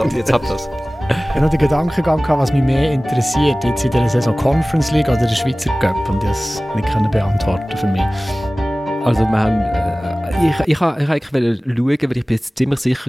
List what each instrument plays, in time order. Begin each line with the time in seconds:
Already playing: nylon-string guitar G2, charango G4 A#4 D5 G5 A#5, quena D5
0.13 charango A#4 D5 G5 A#5, quena C5
0.28 charango A#4 D5 A#5
0.42 nylon-string guitar D4 G4 A#4, charango G4 A#4 D5 G5 A#5, quena D5, bombo low
0.71 charango A#4 D5 G5 A#5, bombo low
0.85 charango A#4 D5 A#5, bombo low
1.00 nylon-string guitar G2, charango G4 A#4 D5 G5 A#5, quena G5, bombo low
1.30 charango A#4 D5 G5 A#5, bombo rim, bombo low
1.44 charango A#4 D5 A#5, bombo low
1.58 nylon-string guitar D4 G4 A#4, charango G4 A#4 D5 G5 A#5, bombo low
1.88 charango A#4 D5 G5 A#5, bombo rim, bombo low
2.03 charango A#4 D5 A#5, bombo low
2.17 nylon-string guitar D3, charango A4 D5 F#5, quena A5, bombo low
2.46 nylon-string guitar D4 F#4 A4, charango A4 D5 F#5, quena F5, bombo low
2.62 charango D5 F#5, bombo low
2.75 nylon-string guitar A2, charango A4 D5 F#5, bombo low
3.04 nylon-string guitar D4 F#4 A4, charango A4 D5 F#5, quena F#5
3.19 charango D5 F#5
3.33 nylon-string guitar G2, charango G4 A#4 D5 G5 A#5, quena G5, bombo low
3.49 quena F5
3.62 nylon-string guitar D4 G4 A#4, charango A#4 D5 G5 A#5, quena D5, bombo low
3.77 charango A#4 D5 A#5, bombo low
3.92 nylon-string guitar D3, charango G4 A#4 D5 G5 A#5, quena D5, bombo low
4.20 nylon-string guitar D4 G4 A#4, charango A#4 D5 G5 A#5
4.37 charango A#4 D5 A#5
4.51 nylon-string guitar A#2, charango A#4 D5 F5, quena G5, bombo low
4.79 nylon-string guitar D4 F4 A#4, charango A#4 D5 F5, quena F5, bombo low
4.94 charango D5 F5, bombo low
5.07 nylon-string guitar F2, charango A#4 D5 F5, bombo low
5.37 nylon-string guitar D4 F4 A#4, charango A#4 D5 F5, quena F5
5.53 charango D5 F5
5.66 nylon-string guitar G2, charango G4 A#4 D5 G5 A#5, quena A#5, bombo low
5.95 nylon-string guitar D4 G4 A#4, charango A#4 D5 G5 A#5, bombo low
6.10 charango A#4 D5 A#5, bombo low
6.25 nylon-string guitar D3, charango G4 A#4 D5 G5 A#5, bombo low
6.54 nylon-string guitar D4 G4 A#4, charango A#4 D5 G5 A#5
6.69 charango A#4 D5 A#5
6.82 nylon-string guitar D3, charango A4 D5 F#5, quena A5, bombo low
7.11 nylon-string guitar D4 F#4 A4, charango A4 D5 F#5, quena F5, bombo low
7.25 charango D5 F#5, bombo low
7.39 nylon-string guitar A2, charango A4 D5 F#5, bombo low
7.68 nylon-string guitar D4 F#4 A4, charango A4 D5 F#5, quena F#5
7.83 charango D5 F#5
7.97 nylon-string guitar G2, charango G4 A#4 D5 G5 A#5, quena G5, bombo low
8.14 quena F5
8.27 nylon-string guitar D4 G4 A#4, charango A#4 D5 G5 A#5, quena D#5, bombo low
8.32 quena D5
8.42 charango A#4 D5 A#5, bombo low
8.56 nylon-string guitar D3, charango G4 A#4 D5 G5 A#5, quena D5, bombo low
8.86 nylon-string guitar D4 G4 A#4, charango A#4 D5 G5 A#5
9.00 charango A#4 D5 A#5
9.14 nylon-string guitar A#2, charango A#4 D5 F5, quena G5, bombo low
9.44 nylon-string guitar D4 F4 A#4, charango A#4 D5 F5, quena F5, bombo low
9.58 charango D5 F5, bombo low
9.72 nylon-string guitar F2, charango A#4 D5 F5, bombo low
10.02 nylon-string guitar D4 F4 A#4, charango A#4 D5 F5, quena F5
10.18 charango D5 F5
10.30 nylon-string guitar G2, charango G4 A#4 D5 G5 A#5, quena G5, bombo low
10.59 nylon-string guitar D4 G4 A#4, charango A#4 D5 G5 A#5, bombo low